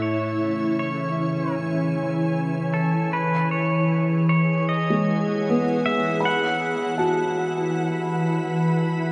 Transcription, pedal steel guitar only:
0.02 C#5
0.79 C#5
2.74 A4
3.13 B4
3.51 C#5
4.29 C#5
4.69 D#5
5.86 E5
6.25 F#5

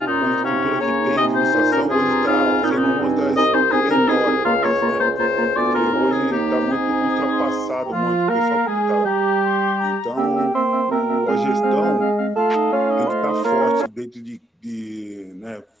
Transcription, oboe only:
0.07 D#4
0.44 C#4
0.80 C#5
1.17 D#5
1.35 C5
1.72 A#4
1.90 G#4
2.27 F4
2.64 D#4
2.71 C#4
2.77 D#4
3.36 D#5
3.54 C5
3.71 G#4
3.90 A#4
4.08 G#4
4.45 F5
4.64 C#5
5.00 C5
5.18 C5
5.56 D5
5.75 A#4
6.12 G#4
6.32 G4
6.71 G#4
7.92 F4
8.29 A#4
8.67 G#4
9.05 G4
10.16 E5
10.36 E5
10.54 E5
10.73 E5
10.91 E5
11.09 E5
11.27 F5
11.46 F5
11.63 F5
11.82 F5
12.01 F5
12.18 F5
12.37 F5
12.54 D#5
12.73 F5
12.90 D#5
13.09 F5
13.27 D#5
13.44 F5
13.62 C#5
13.81 F5

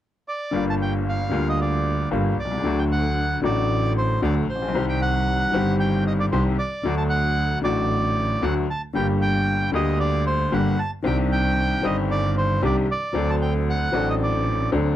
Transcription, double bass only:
0.53 G1
1.32 D2
2.11 G1
2.37 C2
2.63 D2
3.43 A1
4.23 D2
4.49 A#1
4.74 C2
5.53 G1
6.32 C2
6.84 D2
7.63 A1
8.42 D2
8.95 G1
9.73 D2
10.52 G1
11.05 C2
11.83 G1
12.62 C2
13.15 D2
13.94 A1
14.73 D2

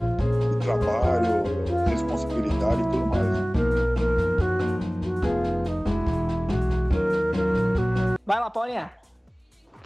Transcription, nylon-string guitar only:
Already playing: F3
0.19 A#3 C#4 G#4 C5
0.81 C#4 G#4 C5
1.02 F3
1.44 C#4 G#4 C5
1.86 C#3 G#3 B3 E4
2.48 F#3 A#3 E4
2.70 C3
3.12 F#3 A#3 E4
3.54 B2 F3 A#3 D#4
3.96 F3 A#3 D#4
4.37 F#2
4.59 F3 A#3 D#4
5.22 F3 B3 D#4 G#4
5.85 G#3 D4 F#4
6.06 E3
6.48 G#3 D4 F#4
6.90 D#3 F#3 C#4 F4
7.32 F#3 C#4 F4
7.75 A#2
7.96 F#3 C#4

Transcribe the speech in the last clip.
de trabalho, responsabilidade e tudo mais, né? Vai lá, Paulinha.